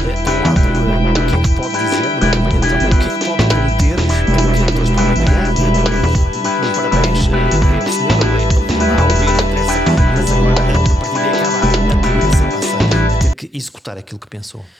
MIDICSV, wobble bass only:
0, 0, Header, 1, 2, 480
1, 0, Start_track
1, 0, Key_signature, 1, "minor"
1, 0, Tempo, 588235
1, 460, Time_signature, 4, 2, 24, 8
1, 10880, End_track
2, 0, Start_track
2, 0, Title_t, "Wobble bass"
2, 0, Program_c, 0, 39
2, 458, Note_on_c, 0, 28, 90
2, 684, Note_off_c, 0, 28, 0
2, 699, Note_on_c, 0, 28, 102
2, 1063, Note_off_c, 0, 28, 0
2, 1807, Note_on_c, 0, 28, 92
2, 2263, Note_off_c, 0, 28, 0
2, 2287, Note_on_c, 0, 31, 101
2, 2503, Note_off_c, 0, 31, 0
2, 3488, Note_on_c, 0, 28, 94
2, 4184, Note_off_c, 0, 28, 0
2, 4208, Note_on_c, 0, 33, 102
2, 4285, Note_off_c, 0, 33, 0
2, 4298, Note_on_c, 0, 28, 93
2, 4524, Note_off_c, 0, 28, 0
2, 4543, Note_on_c, 0, 28, 104
2, 4905, Note_off_c, 0, 28, 0
2, 5648, Note_on_c, 0, 28, 98
2, 6104, Note_off_c, 0, 28, 0
2, 6130, Note_on_c, 0, 31, 100
2, 6345, Note_off_c, 0, 31, 0
2, 7088, Note_on_c, 0, 38, 102
2, 7304, Note_off_c, 0, 38, 0
2, 8139, Note_on_c, 0, 28, 97
2, 8365, Note_off_c, 0, 28, 0
2, 8382, Note_on_c, 0, 28, 102
2, 8744, Note_off_c, 0, 28, 0
2, 9487, Note_on_c, 0, 28, 101
2, 9944, Note_off_c, 0, 28, 0
2, 9969, Note_on_c, 0, 31, 104
2, 10184, Note_off_c, 0, 31, 0
2, 10880, End_track
0, 0, End_of_file